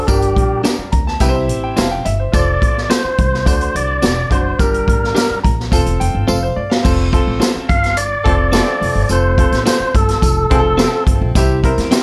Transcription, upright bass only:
0.08 0.31 G1 loud
0.36 0.59 A#1 medium
0.79 muted upright bass stroke soft
0.93 1.15 D2 medium
1.20 1.49 C2 loud
1.49 1.71 A1 medium
1.78 2.00 F1 medium
2.06 2.28 G1 medium
2.33 2.56 F1 loud
2.62 2.84 A1 medium
3.04 muted upright bass stroke soft
3.19 3.41 C2 loud
3.46 3.69 D2 loud
3.75 3.97 C2 medium
4.03 4.25 E1 medium
4.30 4.53 F#1 medium
4.59 4.81 G1 medium
4.88 5.10 A1 medium
5.30 muted upright bass stroke soft
5.45 5.66 A#1 medium
5.72 5.83 F1 loud
5.86 5.97 E1 medium
6.01 6.12 F1 medium
6.15 6.25 G1 medium
6.29 6.51 F1 medium
6.56 6.67 G1 medium
6.85 7.18 F1 loud
7.27 7.38 A1 medium
7.55 muted upright bass stroke soft
7.70 8.14 G1 medium
8.25 8.59 F1 medium
8.81 8.93 F1 medium
8.95 9.07 G1 medium
9.09 9.43 F1 medium
9.52 9.63 A1 medium
9.80 muted upright bass stroke soft
9.94 10.17 G1 loud
10.22 10.45 F1 loud
10.51 10.84 F1 loud
11.07 11.18 G1 medium
11.21 11.33 A#1 medium
11.35 11.69 C2 loud
11.78 11.89 E2 medium

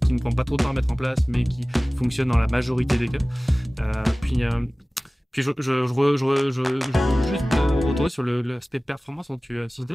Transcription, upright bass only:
0.02 0.38 B1 medium
0.47 0.58 C#2 medium
0.76 0.86 B1 loud
0.89 1.12 B2 medium
1.34 1.44 B1 loud
1.47 1.70 B2 medium
1.75 1.99 C#2 medium
2.04 2.27 A1 medium
2.33 2.69 B1 medium
2.78 2.88 C#2 medium
3.07 3.17 B1 medium
3.20 3.43 B2 medium
3.49 3.72 B1 medium
3.77 4.01 B1 medium
4.22 4.32 C#2 medium
4.35 4.48 G#1 medium
4.51 4.61 A1 medium
6.95 7.18 B1 loud
7.40 7.54 B2 medium
7.52 7.75 B1 loud
7.81 8.07 C#2 medium

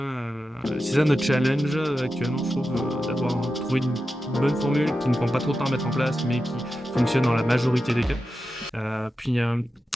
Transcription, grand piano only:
0.64 2.71 F3 medium
0.64 2.72 G#3 medium
0.64 2.73 C4 medium
0.64 2.73 D#4 medium
0.69 2.74 G4 medium
2.74 4.30 F3 medium
2.74 4.31 G#3 medium
2.74 4.31 C4 medium
2.74 4.32 D#4 medium
2.80 4.33 G4 medium
4.34 4.83 F3 medium
4.34 4.87 G#3 medium
4.34 4.87 C4 soft
4.34 4.87 D#4 soft
4.34 4.88 A#4 medium
4.85 6.92 F3 medium
4.85 6.93 A#3 medium
4.85 6.94 D4 medium
4.85 6.94 D#4 medium
4.90 6.95 G4 medium
6.95 7.99 F3 medium
6.95 8.00 A#3 medium
6.95 8.01 D4 medium
6.95 8.01 D#4 medium
7.01 7.05 G#4 medium
7.07 8.05 A#4 medium

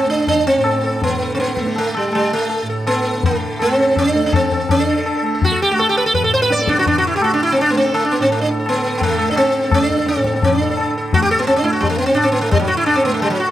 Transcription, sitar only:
0.10 0.27 D4 medium
0.28 0.46 D4 loud
0.47 1.03 C4 medium
0.65 0.82 A4 soft
0.84 1.01 A4 soft
1.04 1.34 B3 medium
1.22 1.39 A4 soft
1.35 1.39 C4 medium
1.40 1.78 B3 medium
1.59 1.75 A4 soft
1.78 1.96 A3 medium
1.97 2.14 G3 medium
2.15 2.33 G3 medium
2.33 2.67 A3 medium
2.70 2.85 A4 soft
2.87 3.25 B3 medium
2.87 3.04 A4 soft
3.07 3.23 A4 soft
3.26 3.61 A3 medium
3.60 3.98 C4 medium
3.60 3.77 A4 soft
3.79 3.96 A4 soft
3.97 4.25 D4 loud
3.97 4.14 A4 soft
4.16 4.32 A4 soft
4.26 4.33 D4 medium
4.34 4.70 C4 medium
4.34 4.51 A4 soft
4.52 4.69 A4 soft
4.71 5.21 D4 medium
4.80 4.87 A4 soft
4.89 4.97 A4 soft
4.98 5.05 A4 soft
5.06 5.16 A4 soft
5.17 5.25 A4 soft
5.26 5.33 A4 soft
5.35 5.51 A4 soft
5.45 5.62 F#4 loud
5.52 5.69 A4 soft
5.62 5.71 G4 medium
5.72 5.79 F#4 medium
5.79 5.89 A4 loud
5.89 5.97 G4 medium
5.97 6.06 B4 loud
6.06 6.14 A4 medium
6.15 6.24 B4 loud
6.24 6.33 A4 medium
6.34 6.42 C5 loud
6.42 6.51 B4 loud
6.52 6.68 D5 loud
6.61 6.78 A4 soft
6.69 6.78 D4 medium
6.79 6.87 F#4 loud
6.87 6.97 D4 medium
6.98 7.06 F#4 loud
7.07 7.15 E4 medium
7.16 7.24 G4 loud
7.24 7.33 F#4 medium
7.34 7.42 D4 medium
7.43 7.51 E4 medium
7.52 7.60 C4 medium
7.61 7.69 D4 loud
7.70 7.77 B3 medium
7.77 7.94 C4 medium
7.86 8.02 A4 soft
7.94 8.04 A3 medium
8.05 8.13 D4 medium
8.12 8.19 B3 medium
8.21 8.31 C4 medium
8.21 8.23 D4 medium
8.32 8.40 A3 medium
8.41 8.49 D4 medium
8.51 8.58 A4 soft
8.60 8.75 A4 soft
8.69 8.97 B3 medium
8.78 8.85 A4 soft
8.86 9.02 A4 soft
8.98 9.02 B3 medium
9.03 9.30 A3 medium
9.11 9.18 A4 soft
9.20 9.36 A4 soft
9.31 9.37 D4 medium
9.37 9.74 C4 loud
9.46 9.62 A4 soft
9.64 9.80 A4 soft
9.74 10.08 D4 loud
9.83 9.89 A4 soft
9.90 9.98 A4 soft
9.99 10.15 A4 soft
10.08 10.44 C4 loud
10.17 10.25 A4 soft
10.26 10.35 A4 soft
10.36 10.51 A4 soft
10.44 10.93 D4 medium
10.62 10.69 A4 soft
10.70 10.78 A4 soft
10.80 10.95 A4 soft
10.98 11.13 A4 soft
11.14 11.22 F#4 loud
11.22 11.31 G4 loud
11.31 11.40 A4 loud
11.39 11.47 B3 loud
11.47 11.56 C4 loud
11.56 11.66 D4 medium
11.64 11.72 E4 loud
11.73 11.82 F#4 medium
11.81 11.89 G3 medium
11.90 11.98 A3 medium
11.98 12.06 B3 medium
12.06 12.17 C4 medium
12.14 12.25 D4 loud
12.23 12.31 C4 medium
12.32 12.41 B3 medium
12.41 12.51 A3 medium
12.51 12.59 G3 loud
12.60 12.69 F#3 medium
12.68 12.77 F#4 medium
12.77 12.86 E4 loud
12.86 12.96 D4 loud
12.96 13.05 C4 medium
13.05 13.14 B3 medium
13.14 13.22 A3 medium
13.22 13.30 G3 medium
13.30 13.38 F#3 medium
13.40 13.47 F#4 medium
13.48 13.52 A4 soft

